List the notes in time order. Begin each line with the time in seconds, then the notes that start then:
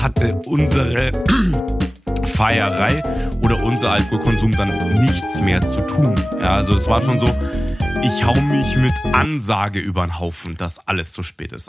Already playing: A1
0.05 closed hi-hat
0.16 F#2 B3 G#4 A4 E5, kick, closed hi-hat
0.44 closed hi-hat
0.59 D#2 B3 G#4 A4 C#5, closed hi-hat
0.71 E2, kick, snare, clap, closed hi-hat
0.98 F#1, closed hi-hat
1.13 B3 G#4 A4 C#5, closed hi-hat
1.26 G1, kick, closed hi-hat
1.42 closed hi-hat
1.53 C4 A4 A#4 F5, closed hi-hat
1.68 G#1, closed hi-hat
1.80 kick, snare, clap, closed hi-hat
1.96 closed hi-hat
2.07 G1 C4 A4 A#4 F5, closed hi-hat
2.23 closed hi-hat
2.34 kick, closed hi-hat
2.50 G2 C4 A4 A#4 F5, closed hi-hat
2.62 E5, closed hi-hat
2.77 G2, closed hi-hat
2.89 kick, snare, clap, closed hi-hat
3.04 E1 C4 A4 A#4 F5, closed hi-hat
3.16 D#1, open hi-hat
3.32 E1, closed hi-hat
3.43 F1 G5, kick, closed hi-hat, muted conga, low conga
3.59 D#4 G4 G#4 F5, closed hi-hat
3.70 G#5, closed hi-hat, muted conga
3.86 F2, closed hi-hat, high conga
3.98 kick, snare, clap, closed hi-hat
4.13 D#4 G4 G#4 A#4, closed hi-hat, high conga
4.25 F1 G#5, closed hi-hat, muted conga, low conga
4.41 closed hi-hat
4.53 G5, kick, closed hi-hat, muted conga
4.68 F1 D#4 G4 G#4 F5
4.80 F2, closed hi-hat, muted conga, high conga
4.96 F5, closed hi-hat
5.07 F2 G5, kick, snare, clap, closed hi-hat, muted conga
5.22 D#4 G#4 G5 G#5, closed hi-hat
5.34 D#2, open hi-hat, high conga
5.50 B1 F5, closed hi-hat
5.62 C2 D5, kick, closed hi-hat, muted conga, low conga
5.77 C4 D#4 A#4 D5, closed hi-hat
5.89 closed hi-hat, muted conga
6.04 C3 D#5, closed hi-hat, high conga
6.17 kick, snare, clap, closed hi-hat
6.32 C4 D#4 A#4 D5, closed hi-hat, high conga
6.43 C2 D5, closed hi-hat, low conga
6.60 closed hi-hat
6.71 C#2 B4, kick, closed hi-hat
6.86 C#2 C#4 E4 B4 D#5
6.98 C#3 D#5, closed hi-hat, muted conga, high conga
7.14 closed hi-hat
7.25 C#2, kick, snare, clap, closed hi-hat, muted conga
7.41 C#4 E4 B4 D#5, closed hi-hat
7.53 E1, open hi-hat, high conga
7.68 closed hi-hat
7.80 F1 G5, kick, closed hi-hat, low conga
7.95 G#3 F4 G4 D#5, closed hi-hat
8.08 G#5, closed hi-hat
8.22 F2, closed hi-hat, high conga
8.35 kick, snare, clap, closed hi-hat
8.50 G#3 F4 G4 D#5, closed hi-hat, high conga
8.62 F1 G#5, closed hi-hat, muted conga, low conga
8.77 closed hi-hat
8.89 kick, closed hi-hat
9.04 F1 G#3 F4 G4 D#5
9.16 F2, closed hi-hat, muted conga, high conga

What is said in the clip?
hatte unsere Feierei oder unser Alkoholkonsum dann nichts mehr zu tun. Ja, also es war schon so, ich hau mich mit Ansage über den Haufen, dass alles zu spät ist.